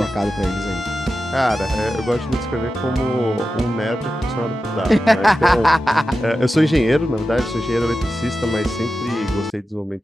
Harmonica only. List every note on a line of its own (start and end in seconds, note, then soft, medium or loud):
0.00 0.25 E5 medium
0.24 0.48 G#5 medium
0.46 1.08 F5 loud
1.08 1.46 F5 medium
1.50 2.29 A5 loud
7.39 7.47 F#4 medium
7.39 7.46 A4 medium
7.39 8.05 C#5 loud
8.03 8.67 E5 loud
8.65 9.07 C#5 medium
9.09 9.50 A4 medium